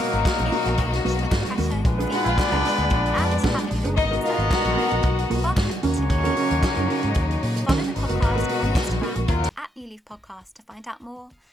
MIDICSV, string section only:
0, 0, Header, 1, 2, 480
1, 0, Start_track
1, 0, Tempo, 530973
1, 1673, Time_signature, 4, 2, 24, 8
1, 8581, End_track
2, 0, Start_track
2, 0, Title_t, "String section"
2, 0, Program_c, 0, 48
2, 0, Note_on_c, 0, 47, 80
2, 0, Note_on_c, 0, 56, 82
2, 0, Note_on_c, 0, 58, 81
2, 0, Note_on_c, 0, 66, 91
2, 1639, Note_off_c, 0, 58, 0
2, 1654, Note_off_c, 0, 47, 0
2, 1656, Note_off_c, 0, 66, 0
2, 1679, Note_on_c, 0, 62, 79
2, 1680, Note_on_c, 0, 46, 73
2, 1680, Note_on_c, 0, 59, 63
2, 3578, Note_off_c, 0, 46, 0
2, 3578, Note_off_c, 0, 62, 0
2, 3579, Note_off_c, 0, 59, 0
2, 3596, Note_on_c, 0, 66, 75
2, 3601, Note_on_c, 0, 47, 78
2, 5240, Note_off_c, 0, 56, 0
2, 5258, Note_off_c, 0, 66, 0
2, 5261, Note_off_c, 0, 47, 0
2, 5279, Note_on_c, 0, 49, 74
2, 5279, Note_on_c, 0, 54, 77
2, 5279, Note_on_c, 0, 63, 93
2, 7177, Note_off_c, 0, 49, 0
2, 7177, Note_off_c, 0, 54, 0
2, 7177, Note_off_c, 0, 63, 0
2, 7189, Note_on_c, 0, 47, 83
2, 7192, Note_on_c, 0, 66, 89
2, 7194, Note_on_c, 0, 56, 73
2, 8381, Note_off_c, 0, 47, 0
2, 8382, Note_off_c, 0, 66, 0
2, 8384, Note_off_c, 0, 56, 0
2, 8392, Note_on_c, 0, 49, 73
2, 8393, Note_on_c, 0, 54, 76
2, 8393, Note_on_c, 0, 65, 87
2, 8394, Note_on_c, 0, 63, 74
2, 8581, Note_off_c, 0, 49, 0
2, 8581, Note_off_c, 0, 54, 0
2, 8581, Note_off_c, 0, 63, 0
2, 8581, Note_off_c, 0, 65, 0
2, 8581, End_track
0, 0, End_of_file